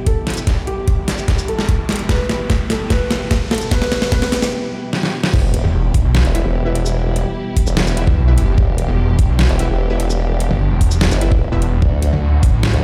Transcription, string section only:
Already playing: B2 E3 G3 E4 G4
5.34 B2 E3 G3 E4 G4
8.58 D4
11.82 A2 D3 F#3 F#4

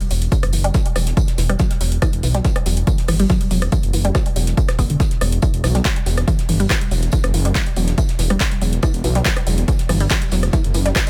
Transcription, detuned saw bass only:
0.11 E1
0.43 F#1
0.53 F#1
0.96 E1
1.38 E1
1.81 E1
2.13 E1
2.23 B1
2.66 E1
3.08 G1
3.51 E1
3.83 F#1
3.94 F#1
4.36 E1
4.79 E1
5.21 E1
5.54 E1
5.64 B1
6.06 E1
6.49 G1
6.91 E1
7.24 F#1
7.34 F#1
7.77 E1
8.19 E1
8.62 E1
8.94 E1
9.04 B1
9.47 E1
9.89 G1
10.32 E1
10.64 F#1
10.74 F#1

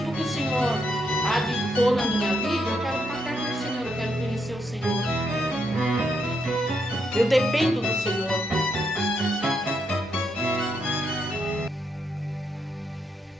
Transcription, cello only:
Already playing: G#2
0.14 A2
1.06 D#2
1.51 G#2
1.98 C#2
2.43 F#2
2.90 B2
3.85 E2
4.82 G#2
5.06 E2
5.30 D#2
5.53 C#2
5.75 B2
5.99 D#2
6.23 E2
6.45 B2
6.68 F#2
6.91 F#2
7.14 G#2
7.38 G#2
7.60 A2
7.83 A2
8.06 A2
8.28 A2
8.50 D#2
8.74 D#2
8.97 G#2
9.20 G#2
9.43 C#3
9.66 C#3
9.89 F#2
10.13 F#2
10.37 B2
10.84 B2
11.33 E2

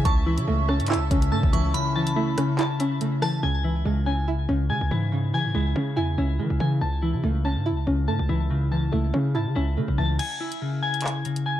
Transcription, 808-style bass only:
0.05 C#2
0.38 C#3
0.48 C#2
0.80 G#2
0.95 C#2
1.11 C#2
1.32 G#2
1.43 C#2
1.53 C#2
3.43 C#2
3.85 C#2
4.49 C#2
4.70 C#3
4.81 C#2
4.91 G#2
5.33 C#3
5.45 G#2
5.55 C#2
5.76 C#3
5.97 E2
6.18 C#2
6.39 E3
6.50 C#2
6.60 C#3
6.81 C#2
7.14 C#3
7.24 C#2
7.56 G#2
7.71 C#2
7.87 C#2
8.08 G#2
8.19 C#2
8.29 C#2
8.93 C#2
9.14 C#3
9.35 G#2
9.46 C#3
9.56 C#2
9.77 C#3
9.88 B1
9.98 C#2

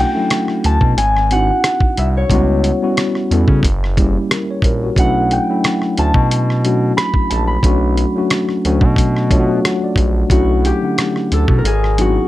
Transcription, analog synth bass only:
0.65 D2
0.81 B2
0.97 G#1
1.97 C2
2.30 C#2
3.31 E2
3.48 C#3
3.63 F#1
4.63 A#1
4.97 B1
5.98 D2
6.15 B2
7.31 A#1
7.64 B1
8.65 D2
8.82 B2
9.97 A#1
10.31 B1
11.32 D2
11.49 B2
11.64 G#1

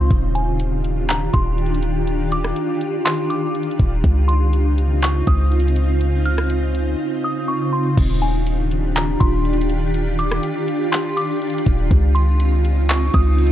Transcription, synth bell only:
0.35 G#5
1.09 A#5
1.33 C6
2.32 D6
3.05 C6
3.30 D6
4.28 C6
5.03 C#6
5.27 D#6
6.26 F6
7.24 D#6
7.48 C#6
7.73 C6
8.22 G#5
8.96 A#5
9.20 C6
10.19 D6
10.92 C6
11.17 D6
12.15 C6
12.90 C#6
13.14 D#6

